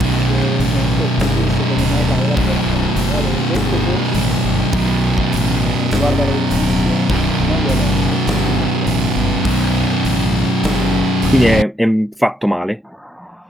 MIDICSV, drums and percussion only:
0, 0, Header, 1, 2, 480
1, 0, Start_track
1, 0, Tempo, 589971
1, 7, Time_signature, 4, 2, 24, 8
1, 9456, End_track
2, 0, Start_track
2, 0, Title_t, "Drums"
2, 2, Note_on_c, 9, 46, 61
2, 7, Note_on_c, 9, 36, 113
2, 84, Note_off_c, 9, 46, 0
2, 88, Note_off_c, 9, 36, 0
2, 489, Note_on_c, 9, 46, 52
2, 570, Note_off_c, 9, 46, 0
2, 973, Note_on_c, 9, 46, 56
2, 987, Note_on_c, 9, 38, 102
2, 1054, Note_off_c, 9, 46, 0
2, 1068, Note_off_c, 9, 38, 0
2, 1451, Note_on_c, 9, 46, 55
2, 1533, Note_off_c, 9, 46, 0
2, 1929, Note_on_c, 9, 36, 116
2, 1931, Note_on_c, 9, 46, 60
2, 2010, Note_off_c, 9, 36, 0
2, 2013, Note_off_c, 9, 46, 0
2, 2411, Note_on_c, 9, 46, 54
2, 2492, Note_off_c, 9, 46, 0
2, 2886, Note_on_c, 9, 46, 55
2, 2899, Note_on_c, 9, 38, 110
2, 2967, Note_off_c, 9, 46, 0
2, 2981, Note_off_c, 9, 38, 0
2, 3371, Note_on_c, 9, 46, 59
2, 3452, Note_off_c, 9, 46, 0
2, 3847, Note_on_c, 9, 46, 60
2, 3850, Note_on_c, 9, 36, 118
2, 3928, Note_off_c, 9, 46, 0
2, 3931, Note_off_c, 9, 36, 0
2, 4212, Note_on_c, 9, 36, 79
2, 4294, Note_off_c, 9, 36, 0
2, 4332, Note_on_c, 9, 46, 56
2, 4414, Note_off_c, 9, 46, 0
2, 4809, Note_on_c, 9, 46, 61
2, 4823, Note_on_c, 9, 38, 107
2, 4891, Note_off_c, 9, 46, 0
2, 4905, Note_off_c, 9, 38, 0
2, 5295, Note_on_c, 9, 46, 61
2, 5376, Note_off_c, 9, 46, 0
2, 5430, Note_on_c, 9, 38, 30
2, 5511, Note_off_c, 9, 38, 0
2, 5774, Note_on_c, 9, 36, 116
2, 5774, Note_on_c, 9, 46, 58
2, 5855, Note_off_c, 9, 36, 0
2, 5856, Note_off_c, 9, 46, 0
2, 6257, Note_on_c, 9, 46, 58
2, 6338, Note_off_c, 9, 46, 0
2, 6732, Note_on_c, 9, 46, 53
2, 6745, Note_on_c, 9, 38, 98
2, 6813, Note_off_c, 9, 46, 0
2, 6827, Note_off_c, 9, 38, 0
2, 7214, Note_on_c, 9, 46, 57
2, 7295, Note_off_c, 9, 46, 0
2, 7690, Note_on_c, 9, 36, 109
2, 7692, Note_on_c, 9, 46, 65
2, 7772, Note_off_c, 9, 36, 0
2, 7773, Note_off_c, 9, 46, 0
2, 8175, Note_on_c, 9, 46, 59
2, 8256, Note_off_c, 9, 46, 0
2, 8653, Note_on_c, 9, 46, 56
2, 8667, Note_on_c, 9, 38, 114
2, 8735, Note_off_c, 9, 46, 0
2, 8749, Note_off_c, 9, 38, 0
2, 9130, Note_on_c, 9, 46, 59
2, 9211, Note_off_c, 9, 46, 0
2, 9264, Note_on_c, 9, 38, 32
2, 9346, Note_off_c, 9, 38, 0
2, 9456, End_track
0, 0, End_of_file